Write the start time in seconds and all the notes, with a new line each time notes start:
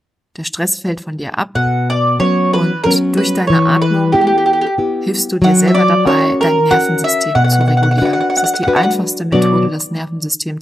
1.55 B2 F#5
1.90 D5
2.19 F#3 B3 C#4 C#5
2.53 B4
2.84 F#3 B3 C#4 A#4
3.17 B4
3.47 E3 C#5
3.82 B4
4.12 B3 E4 G4
4.21 G4
4.27 G4
4.38 G4
4.46 G4
4.53 G4
4.61 G4
4.67 G4
4.78 B3 E4 G4
5.42 F#3 F#5
5.67 E5
5.75 D5
6.06 C#4 F#4 A#4 C#5
6.41 A#4
6.71 C#4 F#4 A#4 F#5
7.04 E5
7.35 B2 F#5
7.44 F#5
7.52 F#5
7.61 F#5
7.68 F#5
7.77 F#5
7.83 F#5
7.91 F#5
7.98 D4 F#4 F#5
8.02 B4 F#5
8.13 F#5
8.20 F#5
8.30 F#5
8.37 F#5
8.44 F#5
8.54 F#5
8.63 F#5
8.67 D4 F#4 B4 F#5
8.76 F#5
8.83 F#5
9.32 B2 F#3 B3 D4 F#4 D5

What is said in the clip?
Der Stress fällt von dir ab und durch deine Atmung hilfst du dir selber dabei, dein Nervensystem zu regulieren. Es ist die einfachste Methode, das Nervensystem